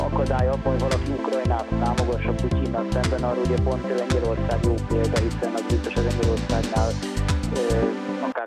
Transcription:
Already playing: supersaw synth F3 C4 D4 G4 A4
0.00 closed hi-hat
0.12 fingered electric bass A1, synth pluck A3 C4 E4 C5, supersaw synth A3 E4
0.26 fingered electric bass G1, closed hi-hat
0.39 fingered electric bass A1, kick
0.53 closed hi-hat
0.65 fingered electric bass A1, synth pluck A3 C4 E4 C5
0.80 closed hi-hat
0.92 fingered electric bass G1, synth pluck A3 C4 E4 G4, kick, clap
1.06 closed hi-hat
1.18 synth pluck A3 C4 E4 C5
1.33 closed hi-hat
1.45 synth pluck A3 C4 E4 C5, kick
1.59 closed hi-hat
1.71 fingered electric bass A1, synth pluck A3 C4 E4 C5
1.86 closed hi-hat
1.98 synth pluck A3 C4 E4 C5, kick, clap
2.12 fingered electric bass G1, closed hi-hat
2.24 fingered electric bass A1, synth pluck A3 C4 E4 C5
2.39 fingered electric bass B1, closed hi-hat
2.51 fingered electric bass C2, synth pluck G3 C4 E4 C5, supersaw synth G3 C4 E4, kick
2.66 closed hi-hat
2.78 synth pluck G3 C4 E4 C5
2.92 fingered electric bass C2, closed hi-hat
3.04 synth pluck G3 C4 E4 A4, kick, clap
3.18 fingered electric bass D2, closed hi-hat
3.31 synth pluck G3 C4 E4 C5
3.45 fingered electric bass E2, closed hi-hat
3.57 fingered electric bass C2, synth pluck G3 C4 E4 G4, kick
3.72 closed hi-hat
3.84 synth pluck G3 C4 E4 C5
3.98 closed hi-hat
4.10 synth pluck G3 C4 E4 C5, kick, clap
4.25 fingered electric bass C2, closed hi-hat
4.37 fingered electric bass G1, synth pluck G3 C4 E4 C5
4.51 fingered electric bass F1, closed hi-hat
4.64 synth pluck G3 B3 D4 B4, supersaw synth B3 D4, kick, shaker
4.78 closed hi-hat, shaker
4.90 fingered electric bass G1, synth pluck G3 B3 D4 B4, shaker
5.04 closed hi-hat, shaker
5.17 fingered electric bass A1, synth pluck G3 B3 D4 B4, kick, clap, shaker
5.31 closed hi-hat, shaker
5.43 synth pluck G3 B3 D4 E4, shaker
5.58 closed hi-hat, shaker
5.70 synth pluck G3 B3 D4 B4, kick, snare, shaker
5.84 snare, closed hi-hat, shaker
5.96 fingered electric bass G1, synth pluck G3 B3 D4 B4, snare, shaker
6.11 snare, closed hi-hat, shaker
6.23 fingered electric bass A1, synth pluck G3 B3 D4 B4, kick, snare, shaker
6.37 snare, closed hi-hat, shaker
6.49 fingered electric bass F1, synth pluck G3 B3 D4 B4, snare, shaker
6.63 snare, closed hi-hat, shaker
6.76 fingered electric bass G1, synth pluck G3 B3 D4 B4, supersaw synth G3 B3 D4, kick, crash, swell, shaker
6.90 closed hi-hat, shaker
7.02 synth pluck G3 B3 D4 G4, open hi-hat, shaker
7.17 fingered electric bass G1, closed hi-hat, shaker
7.29 synth pluck G3 B3 D4 B4, kick, clap, shaker
7.43 fingered electric bass A1, closed hi-hat, shaker
7.55 synth pluck G3 B3 D4 B4, open hi-hat, shaker
7.70 fingered electric bass B1, closed hi-hat, shaker
7.82 synth pluck G3 B3 D4 G4
8.09 synth pluck G3 B3 D4 B4

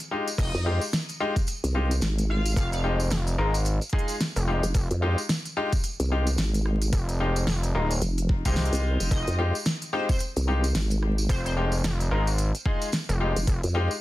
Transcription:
0.00 closed hi-hat
0.11 grand piano G#3 D#4 F4 G4
0.28 closed hi-hat, tambourine
0.38 analog synth bass F1, analog synth lead D#5, kick, closed hi-hat, crash
0.55 wobble bass F2, tambourine
0.66 grand piano G#3 D#4 F4 G4
0.81 tambourine
0.93 snare, closed hi-hat, tambourine
1.09 closed hi-hat, tambourine
1.20 grand piano G#3 D#4 F4 G4
1.36 kick, closed hi-hat, tambourine
1.47 closed hi-hat, tambourine
1.64 wobble bass C2, closed hi-hat, tambourine
1.75 grand piano G#3 D#4 F4 G4
1.91 closed hi-hat, tambourine
2.01 wobble bass G#1, snare, closed hi-hat, tambourine
2.18 closed hi-hat, tambourine
2.30 analog synth lead F5
2.45 closed hi-hat, tambourine
2.56 analog synth bass F1, analog synth lead F5, kick, closed hi-hat
2.72 analog synth lead F5, closed hi-hat, tambourine
2.84 grand piano G#3 D#4 F4 G4
3.00 tambourine
3.10 analog synth bass F1, snare, closed hi-hat, tambourine
3.27 closed hi-hat, tambourine
3.38 analog synth bass G#1, grand piano G#3 D#4 F4 A#4
3.54 closed hi-hat, tambourine
3.65 closed hi-hat, tambourine
3.81 closed hi-hat, tambourine
3.89 grand piano G#3 D#4 F4 G#4, kick, closed hi-hat
3.99 closed hi-hat
4.08 closed hi-hat, tambourine
4.20 snare, closed hi-hat, tambourine
4.36 analog synth bass F1, closed hi-hat, tambourine
4.48 grand piano G#3 D#4 F4 G4
4.63 wobble bass F1, closed hi-hat, tambourine
4.74 analog synth bass F1, kick, closed hi-hat, tambourine
4.91 wobble bass F2, closed hi-hat, tambourine
5.02 grand piano G#3 D#4 F4 G4
5.18 tambourine
5.29 snare, closed hi-hat, tambourine
5.45 closed hi-hat, tambourine
5.57 grand piano G#3 D#4 F4 G4
5.72 kick, closed hi-hat, tambourine
5.84 closed hi-hat, tambourine
6.00 wobble bass C2, closed hi-hat, tambourine
6.11 grand piano G#3 D#4 F4 G4
6.27 closed hi-hat, tambourine
6.38 wobble bass G#1, snare, closed hi-hat, tambourine
6.54 closed hi-hat, tambourine
6.66 cross-stick
6.82 closed hi-hat, tambourine
6.93 analog synth bass F1, kick, closed hi-hat, tambourine
7.09 closed hi-hat, tambourine
7.20 grand piano G#3 D#4 F4 G4
7.36 closed hi-hat, tambourine
7.47 analog synth bass F1, snare, tambourine
7.63 closed hi-hat, tambourine
7.75 analog synth bass D#1, grand piano G#3 D#4 F4 A#4
7.91 closed hi-hat, tambourine
8.02 wobble bass F1, closed hi-hat, tambourine
8.18 closed hi-hat, tambourine
8.29 kick
8.45 analog synth bass C2, grand piano G#3 D#4 F4 G4, kick, closed hi-hat, tambourine
8.56 snare, closed hi-hat, tambourine
8.65 closed hi-hat
8.72 wobble bass C2, closed hi-hat, tambourine
8.75 closed hi-hat
9.00 wobble bass F1, closed hi-hat, tambourine
9.11 analog synth bass F1, analog synth lead D#5, kick, closed hi-hat, tambourine
9.27 wobble bass F2, closed hi-hat, tambourine
9.38 grand piano G#3 D#4 F4 G4
9.55 tambourine
9.65 snare, closed hi-hat, tambourine
9.82 closed hi-hat, tambourine
9.93 grand piano G#3 D#4 F4 G4, analog synth lead C5
10.09 analog synth lead C5, kick, closed hi-hat, tambourine
10.19 closed hi-hat, tambourine
10.36 wobble bass C2, closed hi-hat, tambourine
10.48 grand piano G#3 D#4 F4 G4
10.64 closed hi-hat, tambourine
10.75 wobble bass G#1, snare, closed hi-hat, tambourine
10.90 closed hi-hat, tambourine
11.03 cross-stick
11.18 tambourine
11.29 analog synth bass F1, analog synth lead C5, kick, closed hi-hat, tambourine
11.45 analog synth lead C5, closed hi-hat, tambourine
11.57 grand piano G#3 D#4 F4 G4
11.72 tambourine
11.84 analog synth bass F1, snare, closed hi-hat, tambourine
12.00 closed hi-hat, tambourine
12.11 analog synth bass G#1, grand piano G#3 D#4 F4 A#4
12.27 closed hi-hat, tambourine
12.38 closed hi-hat, tambourine
12.55 closed hi-hat, tambourine
12.66 grand piano G#3 D#4 F4 G#4, kick
12.82 closed hi-hat, tambourine
12.92 snare, closed hi-hat, tambourine
13.09 analog synth bass F1, closed hi-hat, tambourine
13.20 grand piano G#3 D#4 F4 G4
13.36 wobble bass F1, closed hi-hat, tambourine
13.47 analog synth bass F1, kick, closed hi-hat, tambourine
13.63 wobble bass F2, closed hi-hat, tambourine
13.75 grand piano G#3 D#4 F4 G4
13.91 tambourine

